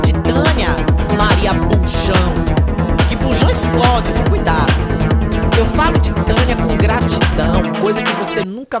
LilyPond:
<<
  \new Staff \with { instrumentName = "Synth arpeggio sound" } { \time 4/4 \key e \major \tempo 4 = 142 r1 | r1 | r4. r16 b16 r8 b16 b16 r4 | r1 |
r4. r16 b16 r2 | }
  \new Staff \with { instrumentName = "Ambient pad" } { \time 4/4 \key e \major <e b>1 | a1~ | a1~ | a1~ |
a1 | }
  \new Staff \with { instrumentName = "Synth arpeggio sound" } { \clef bass \time 4/4 \key e \major e16 gis16 e16 f16 b16 f16 e16 dis16 e16 gis16 gis16 e16 f16 e16 e16 f16 | e16 gis16 e16 f16 b16 f16 e16 dis16 e16 gis16 f16 e16 dis16 f16 e16 dis16 | e16 gis16 e16 f16 b16 f16 e16 dis16 e16 gis16 f16 e16 dis16 f16 e16 dis16 | e16 gis16 e16 f16 b16 f16 e16 dis16 e16 gis16 f16 e16 dis16 f16 e16 dis16 |
e16 gis16 e16 f16 b16 f16 e16 dis16 e16 gis16 e'16 b16 f16 e16 e'16 e16 | }
  \new Staff \with { instrumentName = "Analog synth bass" } { \clef bass \time 4/4 \key e \major r16 e,16 e,16 e,16 r16 e,,16 e,,16 e,,16 r16 e,,16 e,16 e,,16 r16 e,,16 b,,16 e,,16 | r16 e,,16 e,,16 e,,16 r16 e,,16 e,,16 e,,16 r16 e,,16 e,16 e,,16 r16 e,,16 e,,16 e,,16 | r16 e,16 e,16 e,16 r16 e,,16 e,,16 e,,16 r16 e,,16 e,,16 b,,16 r16 gis,,16 gis,,16 gis,,16 | r16 e,,16 e,,16 e,,16 r16 e,,16 e,,16 e,,16 r16 e,,16 e,16 e,,16 r16 e,,16 e,,16 e,,16 |
r16 e,16 e,16 e,16 r16 e,,16 e,,16 e,,16 r2 | }
  \new DrumStaff \with { instrumentName = "Drums" } \drummode { \time 4/4 <hh bd>16 hh16 hho16 hh16 <hc hh bd>16 hh16 hho16 hh16 <hh bd>16 <hc hh>16 hho8 <hc hh bd>16 hh16 hho16 hh16 | <hh bd>16 hh16 hho16 hh16 <hc hh bd>16 hh16 hho16 hh16 <hh bd>16 hh16 hho16 hh16 <hc hh bd>16 hh16 hho8 | <hh bd>16 hh16 hho8 <hc hh bd>16 hh16 hho16 hh16 <hh bd>16 hh16 hho16 hh16 <hc hh bd>16 hh16 hho16 hh16 | <hh bd>16 hh16 hho8 <hc hh bd>16 hh16 hho16 hh16 <hh bd>16 hh16 hho16 hh16 <hc hh bd>16 hh16 hho16 hh16 |
<hh bd>16 hh16 hho16 hh16 <hc hh bd>16 hh16 hho8 hh16 <hc hho>16 hho8 <hc hh>16 hh16 hho16 hh16 | }
>>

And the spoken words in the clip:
de Tânia Maria Bujão. Que Bujão explode, viu? Cuidado. Eu falo de Tânia com gratidão, coisa que você nunca